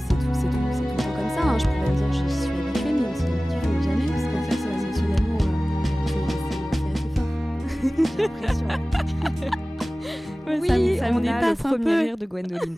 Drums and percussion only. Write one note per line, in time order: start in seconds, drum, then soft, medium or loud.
0.10 kick loud
0.10 ride medium
0.54 ride soft
0.98 snare loud
0.98 ride medium
1.20 ride soft
1.42 ride medium
1.65 kick loud
1.86 ride medium
2.31 ride medium
2.75 snare loud
2.75 ride medium
2.97 ride medium
3.19 ride medium
3.64 ride medium
4.08 ride medium
4.51 snare loud
4.51 ride medium
4.73 ride soft
4.95 ride medium
5.18 kick loud
5.40 kick medium
5.40 snare medium
5.84 snare medium
6.06 snare medium
6.28 snare medium
6.51 snare medium
6.72 snare loud
6.95 snare medium
7.16 kick medium
7.16 crash medium
7.60 closed hi-hat soft
8.04 snare medium
8.04 closed hi-hat medium
8.48 kick medium
8.48 closed hi-hat medium
8.92 kick medium
8.92 closed hi-hat medium
9.36 closed hi-hat medium
9.80 snare medium
9.80 closed hi-hat medium
10.25 closed hi-hat soft
10.69 kick medium
10.69 closed hi-hat medium
11.13 closed hi-hat soft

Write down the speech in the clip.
tout, c'est tout, c'est tout le temps comme ça. Hein. Je pourrais me dire j'y suis habituée, mais on s'y habitue jamais parce qu'en fait, émotionnellement, euh, c'est assez fort. J'ai l'impression. oui, oui ça, on a le premier rire de Gwendoline.